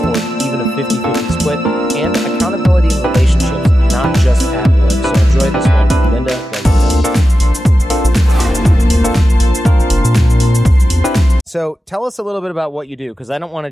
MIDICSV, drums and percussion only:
0, 0, Header, 1, 2, 480
1, 0, Start_track
1, 0, Tempo, 500000
1, 625, Time_signature, 4, 2, 24, 8
1, 10954, End_track
2, 0, Start_track
2, 0, Title_t, "Drums"
2, 33, Note_on_c, 9, 64, 87
2, 129, Note_off_c, 9, 64, 0
2, 147, Note_on_c, 9, 38, 123
2, 243, Note_off_c, 9, 38, 0
2, 385, Note_on_c, 9, 46, 93
2, 481, Note_off_c, 9, 46, 0
2, 865, Note_on_c, 9, 46, 112
2, 961, Note_off_c, 9, 46, 0
2, 1107, Note_on_c, 9, 38, 126
2, 1203, Note_off_c, 9, 38, 0
2, 1241, Note_on_c, 9, 64, 96
2, 1337, Note_off_c, 9, 64, 0
2, 1344, Note_on_c, 9, 64, 83
2, 1345, Note_on_c, 9, 46, 94
2, 1440, Note_off_c, 9, 64, 0
2, 1441, Note_off_c, 9, 46, 0
2, 1825, Note_on_c, 9, 46, 108
2, 1921, Note_off_c, 9, 46, 0
2, 1959, Note_on_c, 9, 63, 61
2, 2055, Note_off_c, 9, 63, 0
2, 2066, Note_on_c, 9, 38, 126
2, 2162, Note_off_c, 9, 38, 0
2, 2302, Note_on_c, 9, 63, 63
2, 2305, Note_on_c, 9, 46, 97
2, 2398, Note_off_c, 9, 63, 0
2, 2401, Note_off_c, 9, 46, 0
2, 2545, Note_on_c, 9, 36, 124
2, 2641, Note_off_c, 9, 36, 0
2, 2785, Note_on_c, 9, 46, 106
2, 2881, Note_off_c, 9, 46, 0
2, 3025, Note_on_c, 9, 36, 126
2, 3027, Note_on_c, 9, 38, 116
2, 3121, Note_off_c, 9, 36, 0
2, 3123, Note_off_c, 9, 38, 0
2, 3159, Note_on_c, 9, 64, 90
2, 3255, Note_off_c, 9, 64, 0
2, 3263, Note_on_c, 9, 64, 86
2, 3265, Note_on_c, 9, 46, 93
2, 3359, Note_off_c, 9, 64, 0
2, 3361, Note_off_c, 9, 46, 0
2, 3505, Note_on_c, 9, 36, 127
2, 3601, Note_off_c, 9, 36, 0
2, 3745, Note_on_c, 9, 46, 116
2, 3841, Note_off_c, 9, 46, 0
2, 3876, Note_on_c, 9, 64, 91
2, 3972, Note_off_c, 9, 64, 0
2, 3985, Note_on_c, 9, 36, 125
2, 3987, Note_on_c, 9, 38, 123
2, 4081, Note_off_c, 9, 36, 0
2, 4083, Note_off_c, 9, 38, 0
2, 4225, Note_on_c, 9, 46, 103
2, 4321, Note_off_c, 9, 46, 0
2, 4465, Note_on_c, 9, 36, 125
2, 4561, Note_off_c, 9, 36, 0
2, 4705, Note_on_c, 9, 46, 107
2, 4801, Note_off_c, 9, 46, 0
2, 4945, Note_on_c, 9, 36, 127
2, 4946, Note_on_c, 9, 38, 119
2, 5041, Note_off_c, 9, 36, 0
2, 5042, Note_off_c, 9, 38, 0
2, 5086, Note_on_c, 9, 64, 96
2, 5182, Note_off_c, 9, 64, 0
2, 5182, Note_on_c, 9, 64, 72
2, 5185, Note_on_c, 9, 46, 93
2, 5278, Note_off_c, 9, 64, 0
2, 5281, Note_off_c, 9, 46, 0
2, 5425, Note_on_c, 9, 36, 125
2, 5521, Note_off_c, 9, 36, 0
2, 5665, Note_on_c, 9, 36, 64
2, 5665, Note_on_c, 9, 46, 112
2, 5761, Note_off_c, 9, 36, 0
2, 5761, Note_off_c, 9, 46, 0
2, 5802, Note_on_c, 9, 63, 75
2, 5898, Note_off_c, 9, 63, 0
2, 6041, Note_on_c, 9, 38, 72
2, 6137, Note_off_c, 9, 38, 0
2, 6281, Note_on_c, 9, 38, 102
2, 6377, Note_off_c, 9, 38, 0
2, 6385, Note_on_c, 9, 36, 114
2, 6385, Note_on_c, 9, 49, 104
2, 6391, Note_on_c, 9, 82, 57
2, 6481, Note_off_c, 9, 36, 0
2, 6481, Note_off_c, 9, 49, 0
2, 6487, Note_off_c, 9, 82, 0
2, 6528, Note_on_c, 9, 82, 36
2, 6624, Note_off_c, 9, 82, 0
2, 6625, Note_on_c, 9, 46, 111
2, 6721, Note_off_c, 9, 46, 0
2, 6768, Note_on_c, 9, 82, 71
2, 6864, Note_off_c, 9, 82, 0
2, 6865, Note_on_c, 9, 36, 119
2, 6867, Note_on_c, 9, 38, 127
2, 6872, Note_on_c, 9, 82, 61
2, 6961, Note_off_c, 9, 36, 0
2, 6963, Note_off_c, 9, 38, 0
2, 6968, Note_off_c, 9, 82, 0
2, 7007, Note_on_c, 9, 82, 35
2, 7103, Note_off_c, 9, 82, 0
2, 7105, Note_on_c, 9, 46, 89
2, 7201, Note_off_c, 9, 46, 0
2, 7247, Note_on_c, 9, 82, 72
2, 7343, Note_off_c, 9, 82, 0
2, 7345, Note_on_c, 9, 36, 125
2, 7352, Note_on_c, 9, 82, 57
2, 7441, Note_off_c, 9, 36, 0
2, 7448, Note_off_c, 9, 82, 0
2, 7488, Note_on_c, 9, 82, 36
2, 7584, Note_off_c, 9, 82, 0
2, 7585, Note_on_c, 9, 46, 104
2, 7681, Note_off_c, 9, 46, 0
2, 7728, Note_on_c, 9, 82, 72
2, 7824, Note_off_c, 9, 82, 0
2, 7825, Note_on_c, 9, 36, 122
2, 7828, Note_on_c, 9, 38, 127
2, 7833, Note_on_c, 9, 82, 59
2, 7921, Note_off_c, 9, 36, 0
2, 7924, Note_off_c, 9, 38, 0
2, 7929, Note_off_c, 9, 82, 0
2, 7967, Note_on_c, 9, 82, 35
2, 8063, Note_off_c, 9, 82, 0
2, 8065, Note_on_c, 9, 46, 96
2, 8161, Note_off_c, 9, 46, 0
2, 8207, Note_on_c, 9, 82, 71
2, 8303, Note_off_c, 9, 82, 0
2, 8305, Note_on_c, 9, 36, 123
2, 8312, Note_on_c, 9, 82, 57
2, 8401, Note_off_c, 9, 36, 0
2, 8408, Note_off_c, 9, 82, 0
2, 8448, Note_on_c, 9, 82, 34
2, 8544, Note_off_c, 9, 82, 0
2, 8545, Note_on_c, 9, 46, 111
2, 8641, Note_off_c, 9, 46, 0
2, 8688, Note_on_c, 9, 82, 70
2, 8784, Note_off_c, 9, 82, 0
2, 8785, Note_on_c, 9, 36, 127
2, 8787, Note_on_c, 9, 38, 123
2, 8792, Note_on_c, 9, 82, 57
2, 8881, Note_off_c, 9, 36, 0
2, 8883, Note_off_c, 9, 38, 0
2, 8888, Note_off_c, 9, 82, 0
2, 8927, Note_on_c, 9, 82, 35
2, 9023, Note_off_c, 9, 82, 0
2, 9025, Note_on_c, 9, 46, 98
2, 9121, Note_off_c, 9, 46, 0
2, 9167, Note_on_c, 9, 82, 70
2, 9263, Note_off_c, 9, 82, 0
2, 9265, Note_on_c, 9, 36, 127
2, 9272, Note_on_c, 9, 82, 56
2, 9361, Note_off_c, 9, 36, 0
2, 9368, Note_off_c, 9, 82, 0
2, 9408, Note_on_c, 9, 82, 34
2, 9504, Note_off_c, 9, 82, 0
2, 9506, Note_on_c, 9, 46, 115
2, 9602, Note_off_c, 9, 46, 0
2, 9648, Note_on_c, 9, 82, 70
2, 9744, Note_off_c, 9, 82, 0
2, 9745, Note_on_c, 9, 36, 127
2, 9748, Note_on_c, 9, 38, 127
2, 9753, Note_on_c, 9, 82, 60
2, 9841, Note_off_c, 9, 36, 0
2, 9844, Note_off_c, 9, 38, 0
2, 9849, Note_off_c, 9, 82, 0
2, 9888, Note_on_c, 9, 82, 33
2, 9984, Note_off_c, 9, 82, 0
2, 9985, Note_on_c, 9, 46, 99
2, 10081, Note_off_c, 9, 46, 0
2, 10128, Note_on_c, 9, 82, 68
2, 10224, Note_off_c, 9, 82, 0
2, 10225, Note_on_c, 9, 36, 125
2, 10232, Note_on_c, 9, 82, 55
2, 10321, Note_off_c, 9, 36, 0
2, 10328, Note_off_c, 9, 82, 0
2, 10368, Note_on_c, 9, 82, 34
2, 10464, Note_off_c, 9, 82, 0
2, 10466, Note_on_c, 9, 46, 112
2, 10562, Note_off_c, 9, 46, 0
2, 10608, Note_on_c, 9, 82, 66
2, 10704, Note_off_c, 9, 82, 0
2, 10705, Note_on_c, 9, 36, 121
2, 10708, Note_on_c, 9, 38, 126
2, 10712, Note_on_c, 9, 82, 55
2, 10801, Note_off_c, 9, 36, 0
2, 10804, Note_off_c, 9, 38, 0
2, 10808, Note_off_c, 9, 82, 0
2, 10848, Note_on_c, 9, 82, 33
2, 10944, Note_off_c, 9, 82, 0
2, 10954, End_track
0, 0, End_of_file